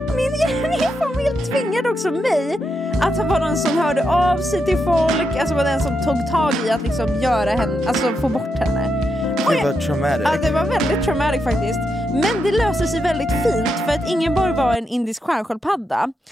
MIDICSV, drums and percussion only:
0, 0, Header, 1, 2, 480
1, 0, Start_track
1, 0, Tempo, 714286
1, 58, Time_signature, 4, 2, 24, 8
1, 9915, End_track
2, 0, Start_track
2, 0, Title_t, "Drums"
2, 50, Note_on_c, 9, 42, 81
2, 55, Note_on_c, 9, 36, 96
2, 118, Note_off_c, 9, 42, 0
2, 122, Note_off_c, 9, 36, 0
2, 178, Note_on_c, 9, 42, 49
2, 245, Note_off_c, 9, 42, 0
2, 289, Note_on_c, 9, 42, 55
2, 356, Note_off_c, 9, 42, 0
2, 429, Note_on_c, 9, 42, 37
2, 496, Note_off_c, 9, 42, 0
2, 538, Note_on_c, 9, 39, 84
2, 543, Note_on_c, 9, 38, 101
2, 605, Note_off_c, 9, 39, 0
2, 610, Note_off_c, 9, 38, 0
2, 679, Note_on_c, 9, 42, 48
2, 746, Note_off_c, 9, 42, 0
2, 763, Note_on_c, 9, 42, 56
2, 768, Note_on_c, 9, 36, 85
2, 830, Note_off_c, 9, 42, 0
2, 835, Note_off_c, 9, 36, 0
2, 907, Note_on_c, 9, 42, 44
2, 912, Note_on_c, 9, 36, 76
2, 925, Note_on_c, 9, 38, 29
2, 974, Note_off_c, 9, 42, 0
2, 980, Note_off_c, 9, 36, 0
2, 992, Note_off_c, 9, 38, 0
2, 1970, Note_on_c, 9, 42, 89
2, 1974, Note_on_c, 9, 36, 111
2, 2037, Note_off_c, 9, 42, 0
2, 2041, Note_off_c, 9, 36, 0
2, 2099, Note_on_c, 9, 42, 52
2, 2117, Note_on_c, 9, 62, 34
2, 2117, Note_on_c, 9, 63, 72
2, 2167, Note_off_c, 9, 42, 0
2, 2184, Note_off_c, 9, 62, 0
2, 2184, Note_off_c, 9, 63, 0
2, 2210, Note_on_c, 9, 42, 65
2, 2222, Note_on_c, 9, 36, 89
2, 2277, Note_off_c, 9, 42, 0
2, 2289, Note_off_c, 9, 36, 0
2, 2352, Note_on_c, 9, 42, 43
2, 2357, Note_on_c, 9, 63, 55
2, 2420, Note_off_c, 9, 42, 0
2, 2424, Note_off_c, 9, 63, 0
2, 2452, Note_on_c, 9, 62, 29
2, 2454, Note_on_c, 9, 42, 78
2, 2461, Note_on_c, 9, 39, 94
2, 2466, Note_on_c, 9, 38, 118
2, 2520, Note_off_c, 9, 62, 0
2, 2521, Note_off_c, 9, 42, 0
2, 2529, Note_off_c, 9, 39, 0
2, 2533, Note_off_c, 9, 38, 0
2, 2601, Note_on_c, 9, 62, 26
2, 2602, Note_on_c, 9, 42, 52
2, 2668, Note_off_c, 9, 62, 0
2, 2669, Note_off_c, 9, 42, 0
2, 2687, Note_on_c, 9, 42, 66
2, 2754, Note_off_c, 9, 42, 0
2, 2831, Note_on_c, 9, 42, 53
2, 2836, Note_on_c, 9, 64, 67
2, 2899, Note_off_c, 9, 42, 0
2, 2904, Note_off_c, 9, 64, 0
2, 2938, Note_on_c, 9, 63, 46
2, 2939, Note_on_c, 9, 42, 72
2, 3005, Note_off_c, 9, 63, 0
2, 3006, Note_off_c, 9, 42, 0
2, 3068, Note_on_c, 9, 42, 55
2, 3084, Note_on_c, 9, 62, 33
2, 3135, Note_off_c, 9, 42, 0
2, 3151, Note_off_c, 9, 62, 0
2, 3166, Note_on_c, 9, 42, 67
2, 3168, Note_on_c, 9, 36, 97
2, 3233, Note_off_c, 9, 42, 0
2, 3236, Note_off_c, 9, 36, 0
2, 3311, Note_on_c, 9, 42, 49
2, 3332, Note_on_c, 9, 38, 36
2, 3378, Note_off_c, 9, 42, 0
2, 3399, Note_off_c, 9, 38, 0
2, 3413, Note_on_c, 9, 62, 34
2, 3413, Note_on_c, 9, 63, 73
2, 3414, Note_on_c, 9, 42, 78
2, 3424, Note_on_c, 9, 39, 95
2, 3428, Note_on_c, 9, 38, 115
2, 3481, Note_off_c, 9, 42, 0
2, 3481, Note_off_c, 9, 62, 0
2, 3481, Note_off_c, 9, 63, 0
2, 3491, Note_off_c, 9, 39, 0
2, 3496, Note_off_c, 9, 38, 0
2, 3560, Note_on_c, 9, 42, 46
2, 3560, Note_on_c, 9, 62, 31
2, 3570, Note_on_c, 9, 36, 85
2, 3627, Note_off_c, 9, 42, 0
2, 3627, Note_off_c, 9, 62, 0
2, 3637, Note_off_c, 9, 36, 0
2, 3642, Note_on_c, 9, 46, 44
2, 3660, Note_on_c, 9, 63, 58
2, 3660, Note_on_c, 9, 64, 60
2, 3710, Note_off_c, 9, 46, 0
2, 3727, Note_off_c, 9, 63, 0
2, 3727, Note_off_c, 9, 64, 0
2, 3798, Note_on_c, 9, 42, 46
2, 3865, Note_off_c, 9, 42, 0
2, 3894, Note_on_c, 9, 42, 92
2, 3897, Note_on_c, 9, 36, 111
2, 3898, Note_on_c, 9, 62, 31
2, 3961, Note_off_c, 9, 42, 0
2, 3964, Note_off_c, 9, 36, 0
2, 3965, Note_off_c, 9, 62, 0
2, 4021, Note_on_c, 9, 42, 56
2, 4035, Note_on_c, 9, 63, 76
2, 4088, Note_off_c, 9, 42, 0
2, 4102, Note_off_c, 9, 63, 0
2, 4133, Note_on_c, 9, 42, 62
2, 4200, Note_off_c, 9, 42, 0
2, 4273, Note_on_c, 9, 42, 41
2, 4275, Note_on_c, 9, 63, 57
2, 4340, Note_off_c, 9, 42, 0
2, 4342, Note_off_c, 9, 63, 0
2, 4375, Note_on_c, 9, 42, 77
2, 4382, Note_on_c, 9, 39, 95
2, 4387, Note_on_c, 9, 38, 117
2, 4442, Note_off_c, 9, 42, 0
2, 4449, Note_off_c, 9, 39, 0
2, 4454, Note_off_c, 9, 38, 0
2, 4518, Note_on_c, 9, 62, 26
2, 4523, Note_on_c, 9, 42, 55
2, 4585, Note_off_c, 9, 62, 0
2, 4590, Note_off_c, 9, 42, 0
2, 4607, Note_on_c, 9, 42, 66
2, 4611, Note_on_c, 9, 36, 105
2, 4674, Note_off_c, 9, 42, 0
2, 4678, Note_off_c, 9, 36, 0
2, 4755, Note_on_c, 9, 42, 54
2, 4756, Note_on_c, 9, 36, 86
2, 4757, Note_on_c, 9, 64, 63
2, 4822, Note_off_c, 9, 42, 0
2, 4824, Note_off_c, 9, 36, 0
2, 4824, Note_off_c, 9, 64, 0
2, 4858, Note_on_c, 9, 62, 29
2, 4858, Note_on_c, 9, 63, 45
2, 4862, Note_on_c, 9, 42, 74
2, 4925, Note_off_c, 9, 62, 0
2, 4925, Note_off_c, 9, 63, 0
2, 4929, Note_off_c, 9, 42, 0
2, 4991, Note_on_c, 9, 42, 52
2, 5002, Note_on_c, 9, 62, 32
2, 5058, Note_off_c, 9, 42, 0
2, 5069, Note_off_c, 9, 62, 0
2, 5088, Note_on_c, 9, 42, 67
2, 5089, Note_on_c, 9, 36, 93
2, 5155, Note_off_c, 9, 42, 0
2, 5157, Note_off_c, 9, 36, 0
2, 5231, Note_on_c, 9, 42, 51
2, 5252, Note_on_c, 9, 38, 36
2, 5298, Note_off_c, 9, 42, 0
2, 5319, Note_off_c, 9, 38, 0
2, 5332, Note_on_c, 9, 42, 85
2, 5332, Note_on_c, 9, 63, 70
2, 5342, Note_on_c, 9, 39, 92
2, 5347, Note_on_c, 9, 38, 119
2, 5400, Note_off_c, 9, 42, 0
2, 5400, Note_off_c, 9, 63, 0
2, 5409, Note_off_c, 9, 39, 0
2, 5414, Note_off_c, 9, 38, 0
2, 5478, Note_on_c, 9, 62, 30
2, 5481, Note_on_c, 9, 42, 45
2, 5545, Note_off_c, 9, 62, 0
2, 5548, Note_off_c, 9, 42, 0
2, 5561, Note_on_c, 9, 42, 59
2, 5581, Note_on_c, 9, 63, 60
2, 5581, Note_on_c, 9, 64, 63
2, 5628, Note_off_c, 9, 42, 0
2, 5648, Note_off_c, 9, 63, 0
2, 5648, Note_off_c, 9, 64, 0
2, 5721, Note_on_c, 9, 42, 47
2, 5788, Note_off_c, 9, 42, 0
2, 5815, Note_on_c, 9, 42, 89
2, 5818, Note_on_c, 9, 36, 109
2, 5882, Note_off_c, 9, 42, 0
2, 5885, Note_off_c, 9, 36, 0
2, 5943, Note_on_c, 9, 42, 54
2, 5956, Note_on_c, 9, 63, 79
2, 6010, Note_off_c, 9, 42, 0
2, 6023, Note_off_c, 9, 63, 0
2, 6054, Note_on_c, 9, 42, 65
2, 6064, Note_on_c, 9, 36, 91
2, 6122, Note_off_c, 9, 42, 0
2, 6132, Note_off_c, 9, 36, 0
2, 6194, Note_on_c, 9, 42, 40
2, 6197, Note_on_c, 9, 63, 57
2, 6261, Note_off_c, 9, 42, 0
2, 6264, Note_off_c, 9, 63, 0
2, 6294, Note_on_c, 9, 62, 33
2, 6296, Note_on_c, 9, 42, 76
2, 6303, Note_on_c, 9, 39, 89
2, 6308, Note_on_c, 9, 38, 120
2, 6362, Note_off_c, 9, 62, 0
2, 6363, Note_off_c, 9, 42, 0
2, 6371, Note_off_c, 9, 39, 0
2, 6376, Note_off_c, 9, 38, 0
2, 6440, Note_on_c, 9, 62, 28
2, 6444, Note_on_c, 9, 42, 55
2, 6507, Note_off_c, 9, 62, 0
2, 6511, Note_off_c, 9, 42, 0
2, 6529, Note_on_c, 9, 42, 68
2, 6596, Note_off_c, 9, 42, 0
2, 6674, Note_on_c, 9, 42, 57
2, 6678, Note_on_c, 9, 64, 62
2, 6741, Note_off_c, 9, 42, 0
2, 6746, Note_off_c, 9, 64, 0
2, 6780, Note_on_c, 9, 42, 73
2, 6780, Note_on_c, 9, 63, 44
2, 6847, Note_off_c, 9, 42, 0
2, 6847, Note_off_c, 9, 63, 0
2, 6913, Note_on_c, 9, 42, 51
2, 6925, Note_on_c, 9, 62, 31
2, 6980, Note_off_c, 9, 42, 0
2, 6992, Note_off_c, 9, 62, 0
2, 7007, Note_on_c, 9, 42, 69
2, 7010, Note_on_c, 9, 36, 94
2, 7075, Note_off_c, 9, 42, 0
2, 7078, Note_off_c, 9, 36, 0
2, 7152, Note_on_c, 9, 42, 51
2, 7219, Note_off_c, 9, 42, 0
2, 7253, Note_on_c, 9, 42, 83
2, 7256, Note_on_c, 9, 63, 71
2, 7262, Note_on_c, 9, 39, 97
2, 7267, Note_on_c, 9, 38, 123
2, 7320, Note_off_c, 9, 42, 0
2, 7323, Note_off_c, 9, 63, 0
2, 7329, Note_off_c, 9, 39, 0
2, 7334, Note_off_c, 9, 38, 0
2, 7397, Note_on_c, 9, 42, 46
2, 7410, Note_on_c, 9, 36, 88
2, 7465, Note_off_c, 9, 42, 0
2, 7478, Note_off_c, 9, 36, 0
2, 7481, Note_on_c, 9, 46, 45
2, 7500, Note_on_c, 9, 63, 62
2, 7500, Note_on_c, 9, 64, 59
2, 7548, Note_off_c, 9, 46, 0
2, 7567, Note_off_c, 9, 63, 0
2, 7567, Note_off_c, 9, 64, 0
2, 7637, Note_on_c, 9, 42, 45
2, 7704, Note_off_c, 9, 42, 0
2, 7732, Note_on_c, 9, 42, 97
2, 7737, Note_on_c, 9, 36, 111
2, 7740, Note_on_c, 9, 62, 31
2, 7740, Note_on_c, 9, 64, 68
2, 7799, Note_off_c, 9, 42, 0
2, 7804, Note_off_c, 9, 36, 0
2, 7807, Note_off_c, 9, 62, 0
2, 7807, Note_off_c, 9, 64, 0
2, 7861, Note_on_c, 9, 42, 55
2, 7876, Note_on_c, 9, 62, 36
2, 7876, Note_on_c, 9, 63, 73
2, 7928, Note_off_c, 9, 42, 0
2, 7943, Note_off_c, 9, 62, 0
2, 7943, Note_off_c, 9, 63, 0
2, 7973, Note_on_c, 9, 42, 66
2, 8041, Note_off_c, 9, 42, 0
2, 8113, Note_on_c, 9, 42, 43
2, 8117, Note_on_c, 9, 63, 56
2, 8180, Note_off_c, 9, 42, 0
2, 8185, Note_off_c, 9, 63, 0
2, 8214, Note_on_c, 9, 42, 75
2, 8222, Note_on_c, 9, 39, 100
2, 8227, Note_on_c, 9, 38, 116
2, 8281, Note_off_c, 9, 42, 0
2, 8289, Note_off_c, 9, 39, 0
2, 8294, Note_off_c, 9, 38, 0
2, 8364, Note_on_c, 9, 42, 51
2, 8431, Note_off_c, 9, 42, 0
2, 8447, Note_on_c, 9, 42, 67
2, 8452, Note_on_c, 9, 36, 101
2, 8514, Note_off_c, 9, 42, 0
2, 8519, Note_off_c, 9, 36, 0
2, 8594, Note_on_c, 9, 42, 52
2, 8597, Note_on_c, 9, 36, 91
2, 8600, Note_on_c, 9, 64, 64
2, 8612, Note_on_c, 9, 38, 35
2, 8661, Note_off_c, 9, 42, 0
2, 8664, Note_off_c, 9, 36, 0
2, 8667, Note_off_c, 9, 64, 0
2, 8680, Note_off_c, 9, 38, 0
2, 8699, Note_on_c, 9, 42, 70
2, 8701, Note_on_c, 9, 62, 28
2, 8701, Note_on_c, 9, 63, 44
2, 8766, Note_off_c, 9, 42, 0
2, 8769, Note_off_c, 9, 62, 0
2, 8769, Note_off_c, 9, 63, 0
2, 8830, Note_on_c, 9, 42, 55
2, 8846, Note_on_c, 9, 62, 31
2, 8897, Note_off_c, 9, 42, 0
2, 8914, Note_off_c, 9, 62, 0
2, 8928, Note_on_c, 9, 42, 67
2, 8930, Note_on_c, 9, 36, 89
2, 8995, Note_off_c, 9, 42, 0
2, 8997, Note_off_c, 9, 36, 0
2, 9070, Note_on_c, 9, 42, 54
2, 9138, Note_off_c, 9, 42, 0
2, 9174, Note_on_c, 9, 42, 81
2, 9177, Note_on_c, 9, 62, 34
2, 9177, Note_on_c, 9, 63, 73
2, 9183, Note_on_c, 9, 39, 92
2, 9188, Note_on_c, 9, 38, 121
2, 9241, Note_off_c, 9, 42, 0
2, 9244, Note_off_c, 9, 62, 0
2, 9244, Note_off_c, 9, 63, 0
2, 9250, Note_off_c, 9, 39, 0
2, 9255, Note_off_c, 9, 38, 0
2, 9319, Note_on_c, 9, 42, 47
2, 9324, Note_on_c, 9, 62, 31
2, 9386, Note_off_c, 9, 42, 0
2, 9392, Note_off_c, 9, 62, 0
2, 9401, Note_on_c, 9, 46, 44
2, 9423, Note_on_c, 9, 63, 59
2, 9423, Note_on_c, 9, 64, 59
2, 9468, Note_off_c, 9, 46, 0
2, 9490, Note_off_c, 9, 63, 0
2, 9490, Note_off_c, 9, 64, 0
2, 9558, Note_on_c, 9, 42, 46
2, 9626, Note_off_c, 9, 42, 0
2, 9652, Note_on_c, 9, 42, 86
2, 9657, Note_on_c, 9, 36, 112
2, 9720, Note_off_c, 9, 42, 0
2, 9724, Note_off_c, 9, 36, 0
2, 9780, Note_on_c, 9, 42, 53
2, 9799, Note_on_c, 9, 62, 34
2, 9799, Note_on_c, 9, 63, 72
2, 9847, Note_off_c, 9, 42, 0
2, 9866, Note_off_c, 9, 62, 0
2, 9866, Note_off_c, 9, 63, 0
2, 9891, Note_on_c, 9, 42, 62
2, 9915, Note_off_c, 9, 42, 0
2, 9915, End_track
0, 0, End_of_file